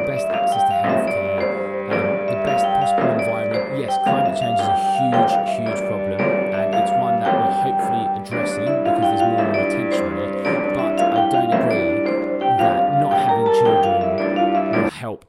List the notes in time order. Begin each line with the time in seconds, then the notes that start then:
Already playing: G2 D5
0.13 E5, frame drum
0.30 F5, frame drum
0.52 G5
0.66 frame drum
0.71 F5
0.84 frame drum
0.90 E5
1.02 frame drum
1.07 D5
1.21 frame drum
1.38 C5, frame drum
1.74 frame drum
1.91 D5, frame drum
2.08 frame drum
2.27 E5, frame drum
2.44 F5, frame drum
2.64 G5
2.81 F5
2.98 E5, frame drum
3.19 D5
3.51 C5, frame drum
3.70 frame drum
3.88 G5
4.06 G2 F5, frame drum
4.24 E5, frame drum
4.41 F5, frame drum
4.59 G5, frame drum
4.94 F5, frame drum
5.12 G5, frame drum
5.30 F5, frame drum
5.48 E5, frame drum
5.66 D5, frame drum
6.01 frame drum
6.19 D5, frame drum
6.37 frame drum
6.54 E5, frame drum
6.73 F5, frame drum
7.08 frame drum
7.25 G5, frame drum
7.61 frame drum
7.79 frame drum
7.96 frame drum
8.31 G2 D4 D5, frame drum
8.51 D4
8.67 E4 E5, frame drum
8.85 F4 F5, frame drum
9.02 G4 G5
9.20 F4 F5, frame drum
9.38 E4 E5, frame drum
9.54 D4 D5, frame drum
9.75 frame drum
9.92 C4 C5, frame drum
10.28 frame drum
10.45 D4 D5, frame drum
10.63 D4, frame drum
10.79 E4 E5, frame drum
10.98 F4 F5, frame drum
11.16 G4 G5
11.33 F4 F5, frame drum
11.52 E4 E5, frame drum
11.68 D4 D5
11.88 D4
12.04 C4 C5, frame drum
12.41 G4 G5
12.58 G2 F4 F5, frame drum
12.77 frame drum
12.95 frame drum
13.11 G4 G5, frame drum
13.29 A#4 A#5
13.46 A4 A5, frame drum
13.65 G4 G5, frame drum
13.83 F4 F5, frame drum
14.01 E4 E5, frame drum
14.18 D4 D5, frame drum
14.36 F4 F5
14.55 E4 E5
14.73 D4 D5, frame drum